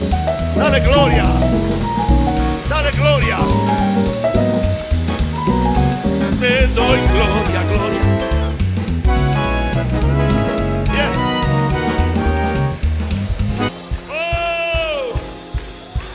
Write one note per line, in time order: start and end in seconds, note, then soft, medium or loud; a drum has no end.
0.00 0.10 E2 medium
0.11 0.39 D#2 medium
0.11 0.28 F#5 medium
0.11 kick soft
0.11 hi-hat pedal medium
0.11 ride medium
0.27 0.54 E5 medium
0.27 ride medium
0.39 0.67 E2 medium
0.39 kick soft
0.39 ride medium
0.56 0.66 F#3 soft
0.56 0.66 G#3 soft
0.56 0.66 C#4 medium
0.56 0.83 D#5 medium
0.67 0.95 D#2 loud
0.67 kick soft
0.67 hi-hat pedal medium
0.67 ride medium
0.84 kick medium
0.84 ride soft
0.94 1.23 C#2 medium
0.94 1.49 E3 medium
0.94 1.49 B3 soft
0.94 1.50 D#4 medium
0.94 1.13 G#5 medium
0.94 snare soft
0.94 ride medium
1.13 1.39 F#5 medium
1.13 kick medium
1.24 1.51 B1 loud
1.24 kick soft
1.24 hi-hat pedal medium
1.24 ride medium
1.42 1.68 E5 medium
1.42 ride medium
1.52 1.80 F#1 medium
1.52 1.73 G#3 medium
1.52 1.73 A#3 soft
1.52 1.73 E4 medium
1.52 snare soft
1.69 snare medium
1.80 2.08 A#1 medium
1.80 1.98 A#5 medium
1.80 snare medium
1.80 hi-hat pedal medium
1.97 2.24 G#5 medium
1.97 snare medium
2.08 2.36 B1 medium
2.08 2.52 D#3 medium
2.08 2.52 A#3 soft
2.08 2.52 C#4 medium
2.08 kick medium
2.08 crash medium
2.27 2.53 F#5 medium
2.36 2.53 A#1 medium
2.36 2.79 F#3 loud
2.36 2.79 B3 medium
2.36 2.79 D#4 medium
2.36 2.79 A#4 loud
2.36 kick soft
2.36 hi-hat pedal medium
2.36 ride medium
2.55 muted upright bass stroke soft
2.65 2.93 B1 medium
2.65 kick soft
2.65 ride medium
2.81 2.89 F#3 loud
2.81 2.89 B3 medium
2.81 2.89 D#4 medium
2.81 2.89 A#4 loud
2.93 3.21 C#2 medium
2.93 kick soft
2.93 hi-hat pedal medium
2.93 ride medium
3.10 ride medium
3.19 3.49 D#2 medium
3.19 3.32 G3 medium
3.19 3.31 C#4 medium
3.19 3.32 D#4 medium
3.19 3.32 A#4 medium
3.19 kick soft
3.19 ride medium
3.23 3.39 C#6 medium
3.38 3.93 G3 medium
3.38 3.93 A#3 soft
3.38 3.94 C#4 medium
3.38 3.50 B5 medium
3.50 3.77 G#2 loud
3.50 3.67 A#5 medium
3.50 kick soft
3.50 hi-hat pedal medium
3.50 ride medium
3.59 snare soft
3.66 4.04 G3 loud
3.66 4.04 C#4 loud
3.66 4.04 D#4 loud
3.66 4.04 A#4 loud
3.66 3.79 G#5 loud
3.66 snare medium
3.66 ride medium
3.78 4.06 G2 medium
3.78 3.96 G5 medium
3.78 kick soft
3.78 ride medium
3.95 4.05 G3 medium
3.95 4.05 A#3 soft
3.95 4.06 C#4 medium
3.95 4.07 A#4 medium
4.06 4.34 A#2 loud
4.06 4.24 C#5 medium
4.06 kick soft
4.06 hi-hat pedal medium
4.06 ride medium
4.23 4.35 E5 loud
4.23 ride medium
4.34 4.62 G#2 medium
4.34 4.55 F#3 medium
4.34 4.55 A#3 soft
4.34 4.55 B3 medium
4.34 4.88 D#5 medium
4.34 kick soft
4.34 ride medium
4.52 snare medium
4.63 4.79 F#2 loud
4.63 kick soft
4.63 hi-hat pedal medium
4.63 ride medium
4.79 muted upright bass stroke soft
4.79 ride medium
4.91 5.19 E2 loud
4.91 kick soft
4.91 ride medium
5.08 5.16 F#3 loud
5.08 5.16 B3 loud
5.08 5.15 D#4 loud
5.08 5.16 G#4 loud
5.08 snare medium
5.08 ride medium
5.19 5.46 D#2 loud
5.19 kick soft
5.19 hi-hat pedal medium
5.19 ride medium
5.33 5.35 A#5 medium
5.33 ride medium
5.37 5.48 B5 medium
5.47 5.75 B1 medium
5.47 5.90 F#3 medium
5.47 5.90 A#3 soft
5.47 5.91 B3 medium
5.47 5.65 A#5 medium
5.47 kick soft
5.47 ride medium
5.65 5.76 G#5 medium
5.75 5.92 C#2 medium
5.75 6.04 F#3 loud
5.75 6.04 D#4 medium
5.75 6.04 G#4 loud
5.75 6.03 F#5 medium
5.75 kick soft
5.75 hi-hat pedal medium
5.75 ride medium
5.92 ride medium
6.03 6.32 D#2 medium
6.03 6.24 G3 medium
6.03 6.24 A#3 soft
6.03 6.25 C#4 medium
6.19 6.28 G3 loud
6.19 6.28 C#4 loud
6.19 6.28 D#4 loud
6.19 6.28 A#4 loud
6.19 high tom medium
6.32 6.60 A#1 medium
6.32 hi-hat pedal medium
6.32 high tom medium
6.49 snare medium
6.60 6.88 G#1 medium
6.60 kick medium
6.60 crash medium
6.77 7.15 F#3 loud
6.77 7.15 B3 medium
6.77 7.04 B3 loud
6.77 7.15 D#4 medium
6.77 7.04 D#4 medium
6.77 7.05 D#4 medium
6.77 7.04 F#4 loud
6.77 7.15 G#4 loud
6.77 7.05 G#4 loud
6.77 7.05 B4 loud
6.77 7.05 F#5 loud
6.88 7.16 B1 loud
6.88 kick soft
6.88 hi-hat pedal medium
6.88 ride medium
7.06 7.46 B2 loud
7.06 7.46 D#3 medium
7.06 7.46 G#3 loud
7.06 7.45 F#4 loud
7.06 7.46 B4 loud
7.06 7.46 D#5 loud
7.06 7.46 G#5 loud
7.06 kick loud
7.06 crash medium
7.17 7.45 D#2 medium
7.35 snare medium
7.45 7.73 F#2 loud
7.45 7.63 C#4 medium
7.45 7.63 E4 medium
7.45 7.63 F#4 medium
7.45 7.63 A#4 medium
7.45 7.63 E5 medium
7.45 kick soft
7.45 hi-hat pedal medium
7.45 ride medium
7.64 7.75 F#3 medium
7.64 7.75 B3 medium
7.64 7.75 D#4 medium
7.64 7.75 F#4 medium
7.64 7.75 G#4 medium
7.64 7.75 D#5 medium
7.74 7.90 A2 medium
7.74 8.28 G3 medium
7.74 8.56 C4 medium
7.74 8.57 C4 medium
7.74 8.56 E4 medium
7.74 8.28 G4 medium
7.74 8.56 A4 medium
7.74 8.56 E5 loud
7.74 kick soft
7.74 ride medium
7.92 muted upright bass stroke soft
7.92 snare medium
8.02 8.18 G2 medium
8.02 kick soft
8.02 hi-hat pedal medium
8.02 ride medium
8.19 8.57 F#3 loud
8.19 8.57 D4 loud
8.19 8.57 E4 medium
8.19 8.57 C5 loud
8.19 muted upright bass stroke soft
8.19 ride medium
8.31 8.58 D2 loud
8.31 kick soft
8.31 ride medium
8.59 8.87 F#2 loud
8.59 kick soft
8.59 hi-hat pedal medium
8.59 ride medium
8.76 snare medium
8.76 ride medium
8.88 9.03 E2 medium
8.88 kick soft
8.88 ride medium
9.04 9.31 B3 medium
9.04 9.31 C#4 medium
9.04 9.32 E4 medium
9.04 9.31 F#4 medium
9.04 9.32 B4 medium
9.04 9.32 C#5 medium
9.04 9.32 F#5 loud
9.04 muted upright bass stroke soft
9.04 kick loud
9.04 crash medium
9.15 9.43 C#2 loud
9.15 hi-hat pedal medium
9.32 9.70 B2 medium
9.32 9.70 C#3 medium
9.32 9.70 G#3 loud
9.32 9.70 G#3 medium
9.32 9.70 C#4 medium
9.32 9.70 E4 medium
9.32 9.70 B4 loud
9.32 9.71 B4 medium
9.32 9.71 C#5 medium
9.32 9.71 G#5 loud
9.32 ride medium
9.44 9.71 A#1 medium
9.44 kick soft
9.44 ride medium
9.73 10.00 B1 loud
9.73 9.81 B3 medium
9.73 9.81 C#4 medium
9.73 9.81 E4 medium
9.73 9.81 G#4 medium
9.73 9.81 B4 medium
9.73 9.81 E5 medium
9.73 kick soft
9.73 hi-hat pedal medium
9.73 ride medium
9.83 snare soft
9.89 9.97 B3 medium
9.89 9.95 D#4 medium
9.89 9.97 E4 medium
9.89 9.97 G#4 medium
9.89 9.97 D#5 medium
9.89 snare medium
9.89 ride medium
10.00 10.28 C#2 medium
10.00 10.81 G#3 medium
10.00 10.53 B3 medium
10.00 10.83 C#4 medium
10.00 10.81 E4 medium
10.00 10.83 G#4 medium
10.00 10.54 B4 medium
10.00 10.83 E5 loud
10.00 kick soft
10.00 ride medium
10.17 10.44 G#3 loud
10.17 10.44 C#4 medium
10.17 10.44 E4 medium
10.17 10.44 B4 loud
10.30 10.45 G#1 loud
10.30 kick soft
10.30 hi-hat pedal medium
10.30 ride medium
10.45 10.54 F#3 medium
10.45 10.54 C#4 medium
10.45 10.53 E4 medium
10.45 10.53 A#4 loud
10.45 muted upright bass stroke soft
10.45 snare medium
10.58 10.85 F#1 medium
10.58 kick soft
10.58 ride medium
10.85 11.13 A#1 loud
10.85 11.02 G#3 medium
10.85 11.03 E4 medium
10.85 11.03 A#4 medium
10.85 11.03 C#5 medium
10.85 11.03 G#5 loud
10.85 kick soft
10.85 hi-hat pedal medium
10.85 ride medium
11.03 11.15 C#3 medium
11.03 11.14 E3 medium
11.03 11.15 A#3 medium
11.03 11.15 F#4 medium
11.03 11.15 C#5 medium
11.03 11.15 E5 medium
11.03 11.15 A#5 loud
11.03 ride medium
11.14 11.30 B1 medium
11.14 11.40 D#3 loud
11.14 11.40 F#3 loud
11.14 11.42 B3 loud
11.14 11.43 F#4 loud
11.14 11.44 A#4 loud
11.14 11.43 D#5 loud
11.14 11.43 B5 loud
11.14 kick soft
11.14 ride medium
11.31 muted upright bass stroke soft
11.41 11.70 C#2 loud
11.41 11.70 D#3 medium
11.41 11.70 F#3 loud
11.41 11.70 A#3 medium
11.41 11.71 F#4 medium
11.41 11.71 B4 medium
11.41 11.71 D#5 medium
11.41 11.71 A#5 loud
11.41 kick soft
11.41 hi-hat pedal medium
11.41 ride medium
11.59 ride medium
11.70 11.98 D#2 medium
11.70 12.12 A#2 medium
11.70 12.12 D#4 medium
11.70 12.13 D#4 medium
11.70 12.12 F#4 medium
11.70 12.14 A#4 loud
11.70 12.13 B4 medium
11.70 12.13 F#5 loud
11.70 kick soft
11.70 ride medium
11.87 11.95 F#3 loud
11.87 11.95 B3 medium
11.87 11.95 D#4 medium
11.87 11.95 A#4 loud
11.87 snare medium
11.98 12.25 E2 loud
11.98 kick soft
11.98 hi-hat pedal medium
11.98 ride medium
12.14 12.72 A#3 medium
12.14 12.72 C#4 medium
12.14 12.72 G4 medium
12.14 12.73 A#4 medium
12.14 snare loud
12.14 ride medium
12.19 12.74 D#4 medium
12.19 12.74 C#5 medium
12.19 12.74 G5 loud
12.25 12.54 D#2 medium
12.44 snare medium
12.55 12.70 C#2 loud
12.55 kick soft
12.55 hi-hat pedal medium
12.55 ride medium
12.71 muted upright bass stroke soft
12.83 13.11 D#2 medium
12.83 kick soft
12.83 ride medium
13.00 snare medium
13.00 ride medium
13.11 13.27 G2 loud
13.11 kick soft
13.11 hi-hat pedal medium
13.11 ride medium
13.28 muted upright bass stroke soft
13.39 13.67 G#2 loud
13.39 kick soft
13.39 ride medium
13.56 13.69 B3 loud
13.56 13.69 D#4 loud
13.56 13.69 F#4 loud
13.56 13.69 G#4 loud
13.56 13.69 F#5 loud
13.60 13.69 D#4 loud
13.60 13.69 B4 loud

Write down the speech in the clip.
Dale gloria. Dale gloria. Te doy gloria, gloria. Yes. Oh.